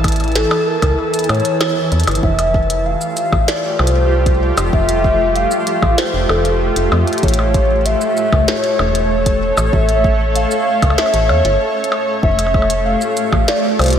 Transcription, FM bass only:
0.00 0.45 A1 loud
0.82 0.94 C#2 medium
1.29 1.41 A2 medium
1.92 2.04 E2 medium
2.07 2.19 G1 medium
2.23 2.95 F1 loud
3.32 3.44 A1 medium
3.79 4.51 C2 loud
4.57 4.69 F1 medium
4.73 5.45 F1 loud
5.82 5.94 A1 medium
6.14 6.26 F1 medium
6.29 6.70 F1 loud
6.76 6.88 F1 medium
6.92 7.04 F2 loud
7.23 7.95 A1 loud
8.32 8.44 C#2 medium
8.79 9.51 E1 loud
9.57 9.69 A1 medium
9.73 10.45 A1 loud
10.82 10.94 C#2 medium
11.14 11.31 A1 medium
11.29 11.41 E2 medium
11.45 11.57 G1 loud
12.23 12.95 F1 loud
13.32 13.44 A1 medium
13.79 13.99 C2 loud

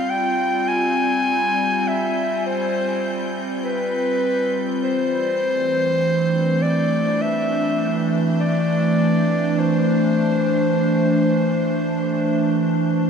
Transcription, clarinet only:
0.00 0.11 F5 medium
0.10 0.70 G5 medium
0.68 1.90 G#5 medium
1.88 2.46 E5 medium
2.47 3.34 C5 medium
3.65 4.79 B4 medium
4.84 6.64 C5 loud
6.62 7.23 D5 medium
7.22 8.13 E5 medium
8.40 9.61 D5 medium
9.60 13.10 C5 medium

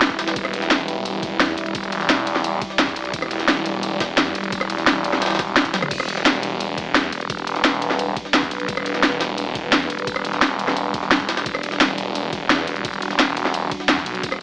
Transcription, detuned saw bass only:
0.00 0.35 E1 loud
0.36 1.21 E1 loud
1.23 1.39 E1 loud
1.40 1.56 E2 loud
1.58 2.08 E1 loud
2.10 2.60 E1 loud
2.79 2.95 E2 loud
2.96 3.12 B1 loud
3.14 3.99 E1 loud
4.00 4.16 E1 loud
4.18 4.34 E2 loud
4.35 4.86 E1 loud
4.87 5.72 E1 medium
5.74 5.90 E1 loud
5.91 6.76 E1 loud
6.78 6.94 E1 loud
6.95 7.11 E2 loud
7.12 7.63 E1 loud
7.65 8.15 E1 loud
8.34 8.50 E2 loud
8.51 8.67 B1 medium
8.69 9.54 E1 loud
9.55 9.71 E1 loud
9.73 9.89 E2 loud
9.90 10.41 E1 loud
10.42 11.45 E1 loud
11.46 12.31 E1 loud
12.33 12.49 E1 loud
12.50 12.66 E2 loud
12.67 13.18 E1 loud
13.19 13.70 E1 loud
13.89 14.05 E2 medium
14.06 14.22 B1 loud
14.23 14.42 E1 loud

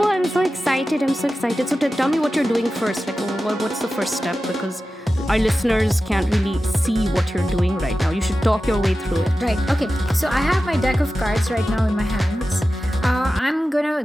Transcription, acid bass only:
0.03 0.10 F#3 medium
0.14 0.24 C#4 medium
0.24 0.28 F#3 medium
0.35 0.41 F#3 medium
0.45 0.55 C#4 medium
0.56 0.60 F#3 medium
0.66 0.73 F#3 medium
0.77 0.85 C#4 medium
0.87 0.94 F#3 medium
0.98 1.08 C#4 medium
1.08 1.12 F#3 medium
1.19 1.25 F#3 medium
1.29 1.39 C#4 medium
1.40 1.44 F#3 medium
1.50 1.57 F#3 medium
1.61 1.69 C#4 medium
1.71 1.78 F#3 medium
1.82 1.91 C#4 medium
1.92 1.96 F#3 medium
2.02 2.09 F#3 medium
2.13 2.20 F#3 medium
2.23 2.33 C#4 medium
2.34 2.38 F#3 medium
2.44 2.51 F#3 medium
2.55 2.62 F#3 medium
2.65 2.75 C#4 medium
2.76 2.80 F#3 medium
2.86 2.93 F#3 medium
2.97 3.04 F#3 medium
3.07 3.17 C#4 medium
3.18 3.22 F#3 medium
3.28 3.35 F#3 medium
3.39 3.46 F#3 medium
3.49 3.58 C#4 medium
3.60 3.67 F#3 medium
3.70 3.79 C#4 medium
3.81 3.88 F#3 medium
3.91 4.00 C#4 medium
4.02 4.09 F#3 medium
4.12 4.21 C#4 medium
4.23 4.30 F#3 medium
4.33 4.42 C#4 medium
4.44 4.51 F#3 medium
4.54 4.63 C#4 medium
5.07 5.13 F#3 medium
5.17 5.27 C#4 medium
5.28 5.32 F#3 medium
5.38 5.45 F#3 medium
5.49 5.59 C#4 medium
5.59 5.63 F#3 medium
5.70 5.76 F#3 medium
5.80 5.90 C#4 medium
5.91 5.95 F#3 medium
6.01 6.08 F#3 medium
6.12 6.22 C#4 medium
6.22 6.26 F#3 medium
6.33 6.39 F#3 medium
6.43 6.53 C#4 medium
6.54 6.58 F#3 medium
6.64 6.71 F#3 medium
6.75 6.85 C#4 medium
6.85 6.89 F#3 medium
6.96 7.02 F#3 medium
7.06 7.16 C#4 medium
7.17 7.21 F#3 medium
7.27 7.34 F#3 medium
7.38 7.47 C#4 medium
7.48 7.52 F#3 medium
7.58 7.65 F#3 medium
7.69 7.79 C#4 medium
7.79 7.83 F#3 medium
7.90 7.97 F#3 medium
8.00 8.10 C#4 medium
8.11 8.15 F#3 medium
8.21 8.28 F#3 medium
8.32 8.42 C#4 medium
8.42 8.46 F#3 medium
8.53 8.60 F#3 medium
8.63 8.73 C#4 medium
8.74 8.78 F#3 medium
8.84 8.91 F#3 medium
8.95 9.05 C#4 medium
9.05 9.09 F#3 medium
9.16 9.23 F#3 medium
9.26 9.36 C#4 medium
9.37 9.41 F#3 medium
9.47 9.54 F#3 medium
9.58 9.68 C#4 medium
9.68 9.72 F#3 medium
9.79 9.85 F#3 medium
9.89 9.99 C#4 medium
10.00 10.04 F#3 medium
10.10 10.17 F#3 medium
10.21 10.31 C#4 medium
10.31 10.35 F#3 medium
10.42 10.48 F#3 medium
10.52 10.62 C#4 medium
10.63 10.67 F#3 medium
10.73 10.80 F#3 medium
10.84 10.94 C#4 medium
10.94 10.98 F#3 medium
11.05 11.11 F#3 medium
11.15 11.22 F#3 loud
11.26 11.36 F#3 medium
11.36 11.43 G#3 loud
11.47 11.53 F3 medium
11.57 11.67 F#4 loud
11.68 11.74 G#3 loud
11.78 11.85 F#3 medium
11.89 11.93 F#3 medium
11.99 12.03 F#3 medium
12.10 12.16 F#3 medium
12.20 12.24 F#3 medium
12.30 12.35 F#3 medium
12.41 12.48 F#3 medium
12.51 12.56 F#3 medium
12.62 12.66 F#3 medium
12.72 12.79 F#3 medium
12.83 12.87 F#3 medium
12.93 12.97 F#3 medium
13.04 13.11 F#3 medium
13.14 13.18 F#3 medium
13.25 13.29 F#3 medium
13.35 13.39 F#3 medium

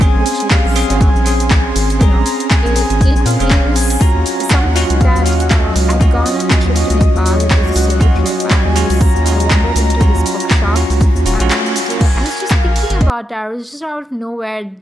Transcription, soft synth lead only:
0.01 0.47 G#5 loud
0.51 1.02 F5 loud
1.01 1.76 G#5 loud
2.01 2.47 A#5 loud
2.51 3.27 G#5 loud
3.26 3.75 F5 loud
3.76 4.02 G#5 loud
4.01 4.52 A#5 loud
4.51 5.00 F#5 loud
5.01 5.43 F5 medium
5.41 5.50 F#5 medium
5.49 5.60 F5 medium
5.59 5.70 D#5 medium
5.68 5.76 F5 medium
6.01 6.47 D#5 loud
6.51 7.22 D#5 loud
7.26 7.77 C#5 loud
7.76 8.26 F#5 loud
8.51 8.97 G#5 loud
9.01 11.47 A#5 loud
12.01 12.52 G#5 loud
12.51 13.00 F5 loud
13.01 13.10 D#5 loud

